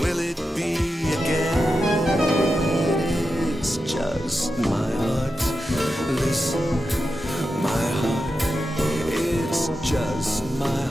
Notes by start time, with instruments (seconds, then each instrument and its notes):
1.03 tuba G#1, euphonium B2, trombone section G#3 D#4, trumpet section B4, concert bass drum, crash
1.15 euphonium E3, trumpet section E5
1.30 french horn section G#3 D#4 G#4, snare
1.54 tuba D#2, euphonium F#3, trumpet section F#5, concert bass drum, snare
1.81 euphonium G#3, french horn section G#3 D#4 G#4, trumpet section G#5, snare
1.93 snare
2.06 tuba G#1, trombone section G3 C#4, euphonium G3, trumpet section G5, concert bass drum, snare
2.18 euphonium D#3, trumpet section D#5
2.32 french horn section A#3 C#4 G4, snare
2.45 snare
2.57 tuba G#1, euphonium D#3, trumpet section D#5, concert bass drum
2.83 french horn section A#3 C#4 G4, trumpet section G4, snare
3.09 tuba G#1, trumpet section G#4, concert bass drum, snare, crash
3.36 trombone section D#3 B3, french horn section G#3 B3 D#4, snare
3.49 snare
3.61 tuba D#2, trumpet section B4, concert bass drum, snare
3.75 snare
3.86 trombone section D#3 B3, french horn section G#3 B3 D#4, trumpet section A#4, snare
4.13 tuba G#1, trumpet section B4, concert bass drum
4.38 trombone section D#3 B3, french horn section G#3 B3 D#4, trumpet section C#5, snare
4.65 tuba D#2, trumpet section D#5, concert bass drum, snare
4.78 snare
4.91 trombone section D#3 B3, french horn section G#3 B3 D#4, snare
5.16 tuba G#1, trumpet section E5, concert bass drum, snare
5.42 trombone section C#3 A#3, french horn section A#3 C#4 E4, snare
5.56 snare
5.69 tuba G#1, trumpet section C#5, concert bass drum, snare
5.82 snare
5.95 trombone section C#3 A#3, french horn section A#3 C#4 E4, snare
6.20 tuba G#1, trumpet section C#5, concert bass drum
6.45 trombone section C#3 A#3, french horn section A#3 C#4 E4, snare
6.72 tuba G#1, trumpet section G#4, concert bass drum, snare
6.85 snare
6.97 trombone section C#3 A#3, french horn section A#3 C#4 E4, trumpet section G#4, snare
7.23 tuba G1, trombone section D#3 A#3, trumpet section A#4, concert bass drum, snare, crash
7.49 french horn section A#3 D#4, snare
7.63 snare
7.75 tuba G1, trumpet section B4, concert bass drum, snare
7.88 snare
8.01 french horn section A#3 D#4, trumpet section A#4, snare
8.27 tuba G#1, trombone section D#3 G#3, trumpet section B4, concert bass drum
8.53 french horn section G#3 D#4, trumpet section C#5, snare
8.78 tuba D#2, trumpet section C#5, concert bass drum, snare
8.92 snare
9.05 french horn section G#3 D#4, trumpet section B4, snare
9.30 tuba D#2, trombone section D#3 G3, trumpet section A#4, concert bass drum, snare
9.57 french horn section G3 D#4, snare
9.70 snare
9.82 tuba A#1, concert bass drum, snare
9.96 snare
10.09 french horn section G3 D#4, snare
10.34 tuba D#2, concert bass drum, snare
10.61 french horn section G3 D#4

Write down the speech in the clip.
will it be again? It's just my heart. Listen, my heart. It's just my